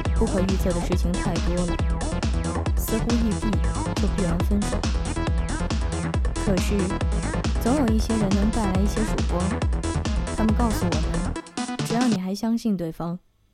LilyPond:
<<
  \new Staff \with { instrumentName = "Acid bass" } { \clef bass \time 4/4 \tempo 4 = 138 e8 e'16 f16 e16 e16 f16 e'16 e'16 r16 e'16 d16 gis16 f16 e16 e'16 | e8 e'16 f16 e16 e16 f16 e'16 e'16 r16 e'16 d16 gis16 f16 e16 e'16 | e8 e'16 f16 e16 e16 f16 e'16 e'16 r16 b16 gis16 f16 e16 e'16 e'16 | e8 e'16 f16 e16 e16 f16 e'16 e'16 r16 e'16 d16 gis16 f16 e'16 e'16 |
e8 e'16 f16 e16 e16 f16 e'16 e'16 r16 e'16 d16 gis16 f16 e'16 e'16 | e8 e'16 f16 e16 e16 f16 e'16 e'16 r16 e'16 d16 gis16 f16 e'16 e'16 | e8 e'16 f16 e16 e16 f16 e'16 e'16 r16 b16 b16 d16 e16 b16 d16 | }
  \new Staff \with { instrumentName = "Analog synth bass" } { \clef bass \time 4/4 r16 gis,,16 gis,,16 gis,,16 r16 e,,16 e,,16 e,,16 r16 e,,16 e,,16 e,,16 r16 d,,16 d,,16 d,,16 | r16 e,,16 e,,16 e,,16 r16 e,16 e,16 e,16 r16 e,,16 e,,16 e,,16 r16 e,,16 e,16 e,,16 | r16 gis,,16 gis,,16 gis,,16 r16 e,,16 e,,16 e,,16 r16 e,,16 e,,16 e,,16 r16 e,,16 e,,16 e,,16 | r16 e,,16 e,,16 e,,16 r16 e,16 e,16 e,16 r16 e,,16 e,,16 e,,16 r16 e,,16 e,16 e,,16 |
r16 gis,,16 gis,,16 gis,,16 r16 e,,16 e,,16 e,,16 r16 e,,16 e,,16 e,,16 r16 d,,16 d,,16 d,,16 | r16 e,,16 e,,16 e,,16 r16 e,16 e,16 e,16 r16 e,,16 e,,16 e,,16 r16 e,,16 e,16 e,,16 | r16 gis,,16 gis,,16 gis,,16 r16 e,,16 e,,16 e,,16 r2 | }
  \new DrumStaff \with { instrumentName = "Drums" } \drummode { \time 4/4 <hh bd ss>16 hho16 hho16 <hh ss>16 <hh bd sn>16 <hh ss>16 hho16 hh16 <hh bd ss>16 hh16 <hho ss>16 hh16 <hh bd sn>16 <hh ss>16 hho16 <hh ss>16 | <hh bd>16 hh16 <hho ss>16 hh16 <hh bd ss sn>16 hh16 hho16 <hh ss>16 <hh bd>16 <hh ss>16 hho16 hh16 <hh bd ss sn>16 hh16 <hho ss>16 hh16 | <hh bd>16 <hho ss>16 hho16 <hh ss>16 <hh bd sn>16 hh16 <hho ss>16 hh16 <hh bd ss>16 hh16 hho16 <hh ss>16 <hh bd sn>16 <hh ss>16 hho16 hh16 | <hh bd>16 <hh ss>16 hho16 hh16 <hh bd ss sn>16 hh16 <hho ss>16 hh16 <hh bd>16 <hh ss>16 hho16 <hh ss>16 <hh bd sn>16 hh16 <hho ss>16 hh16 |
<hh bd ss>16 hho16 hho16 <hh ss>16 <hh bd sn>16 <hh ss>16 hho16 hh16 <hh bd ss>16 hh16 <hho ss>16 hh16 <hh bd sn>16 <hh ss>16 hho16 <hh ss>16 | <hh bd>16 hh16 <hho ss>16 hh16 <hh bd ss sn>16 hh16 hho16 <hh ss>16 <hh bd>16 <hh ss>16 hho16 hh16 <hh bd ss sn>16 hh16 <hho ss>16 hh16 | <hh bd>16 <hho ss>16 hho16 <hh ss>16 <hh bd sn>16 hh16 <hho ss>16 hh16 <hh ss>16 hh16 <hho sn>16 hh16 <hh sn>16 <hh sn>16 <hho sn>16 <hh sn>16 | }
>>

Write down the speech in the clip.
不可预测的事情太多了，似乎异地就必然分手。可是。总有一些人能带来一些曙光，他们告诉我们：只要你还相信对方，